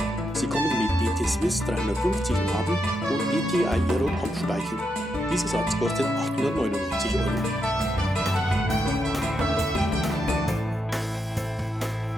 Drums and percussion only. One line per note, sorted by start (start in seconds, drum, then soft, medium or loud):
0.00 cowbell medium
0.00 low timbale loud
0.00 low agogo loud
0.00 claves medium
0.17 maracas soft
0.35 cowbell loud
0.35 high conga soft
0.35 low agogo medium
0.35 maracas medium
0.52 high conga soft
0.52 low agogo medium
0.52 maracas medium
0.70 cowbell medium
0.70 high conga loud
0.70 low timbale medium
0.70 low agogo loud
0.70 claves medium
0.70 maracas medium
0.88 cowbell medium
0.88 high conga soft
0.88 maracas soft
1.05 cowbell loud
1.05 high conga soft
1.05 low agogo medium
1.05 maracas medium
1.23 cowbell medium
1.23 high conga soft
1.23 low agogo loud
1.23 claves medium
1.23 maracas medium
1.41 cowbell medium
1.41 high conga medium
1.41 low timbale medium
1.41 maracas medium
1.59 low agogo medium
1.59 maracas soft
1.77 cowbell loud
1.77 high conga soft
1.77 low agogo loud
1.77 claves medium
1.77 maracas medium
1.95 high conga soft
1.95 maracas medium
2.13 cowbell medium
2.13 high conga loud
2.13 low timbale medium
2.13 low agogo medium
2.13 maracas medium
2.30 cowbell medium
2.30 high conga soft
2.30 maracas soft
2.48 cowbell loud
2.48 high conga soft
2.48 low conga medium
2.48 low agogo loud
2.48 claves medium
2.48 maracas medium
2.65 high conga soft
2.65 low conga medium
2.65 maracas medium
2.83 cowbell medium
2.83 high conga medium
2.83 low timbale medium
2.83 low agogo loud
2.83 claves medium
2.83 maracas medium
3.01 high conga medium
3.01 maracas soft
3.19 cowbell loud
3.19 high conga loud
3.19 low agogo medium
3.19 maracas medium
3.30 high conga medium
3.36 low agogo medium
3.36 maracas medium
3.42 low conga medium
3.54 cowbell medium
3.54 high conga medium
3.54 low timbale medium
3.54 low agogo loud
3.54 claves medium
3.54 maracas medium
3.72 cowbell medium
3.72 high bongo loud
3.72 maracas soft
3.77 low conga loud
3.89 cowbell loud
3.89 high bongo medium
3.89 high timbale loud
3.89 low agogo medium
3.89 maracas medium
4.01 low conga loud
4.07 cowbell medium
4.07 high bongo loud
4.07 low agogo loud
4.07 claves medium
4.13 low conga medium
4.13 low timbale loud
4.24 cowbell medium
4.24 low bongo medium
4.24 low conga medium
4.24 low timbale medium
4.24 maracas medium
4.36 low conga loud
4.36 low timbale loud
4.42 low bongo medium
4.42 low agogo medium
4.42 maracas soft
4.48 low conga medium
4.48 low timbale medium
4.60 high conga soft
4.60 low agogo loud
4.60 claves medium
4.60 maracas medium
4.78 high conga soft
4.78 maracas medium
4.96 high conga loud
4.96 low timbale medium
4.96 low agogo medium
4.96 maracas medium
5.14 high conga soft
5.14 maracas soft
5.31 high conga soft
5.31 low conga medium
5.31 low agogo loud
5.31 claves medium
5.31 maracas medium
5.49 high conga soft
5.49 low conga medium
5.49 maracas medium
5.67 high conga medium
5.67 low timbale medium
5.67 low agogo loud
5.67 claves medium
5.67 maracas medium
5.84 maracas soft
6.02 high conga soft
6.02 low agogo medium
6.02 maracas medium
6.20 high conga soft
6.20 low agogo medium
6.38 high conga loud
6.38 low timbale medium
6.38 low agogo loud
6.38 claves medium
6.38 maracas medium
6.56 high conga soft
6.56 maracas soft
6.73 high conga soft
6.73 low agogo medium
6.73 maracas medium
6.90 low agogo loud
6.90 claves medium
6.90 maracas medium
7.08 high conga medium
7.08 low timbale medium
7.08 maracas medium
7.27 high conga medium
7.27 low agogo medium
7.27 maracas soft
7.44 cowbell loud
7.44 high conga soft
7.44 low agogo loud
7.44 claves medium
7.44 maracas medium
7.62 high conga soft
7.62 maracas medium
7.79 cowbell medium
7.79 high conga loud
7.79 low timbale medium
7.79 low agogo medium
7.79 maracas medium
7.98 cowbell medium
7.98 high conga soft
7.98 maracas soft
8.15 cowbell loud
8.15 high conga soft
8.15 low conga medium
8.15 low agogo loud
8.15 claves medium
8.15 maracas medium
8.34 high conga soft
8.34 maracas medium
8.51 cowbell medium
8.51 high conga medium
8.51 low timbale medium
8.51 low agogo loud
8.51 claves medium
8.51 maracas medium
8.69 high conga medium
8.69 maracas soft
8.86 cowbell loud
8.86 low agogo medium
8.86 maracas medium
9.04 high conga soft
9.04 low agogo medium
9.04 maracas medium
9.22 cowbell medium
9.22 high conga loud
9.22 low timbale medium
9.22 low agogo loud
9.22 claves medium
9.22 maracas medium
9.39 cowbell medium
9.39 high conga soft
9.39 high timbale loud
9.39 maracas soft
9.57 cowbell loud
9.57 high conga soft
9.57 low agogo medium
9.57 maracas medium
9.75 cowbell medium
9.75 high bongo loud
9.75 high conga medium
9.75 low agogo loud
9.75 claves medium
9.75 maracas medium
9.92 cowbell medium
9.92 low bongo medium
9.92 low conga loud
9.92 low timbale medium
9.92 maracas medium
10.09 low bongo medium
10.09 low conga medium
10.09 low timbale loud
10.09 low agogo medium
10.09 maracas soft
10.28 low bongo loud
10.28 low conga loud
10.28 low timbale loud
10.28 claves loud
10.28 maracas loud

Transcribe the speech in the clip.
Sie kommen mit DT Swiss 350 Narben und DT Aero Kompspeichen. Dieser Satz kostet 899 Euro.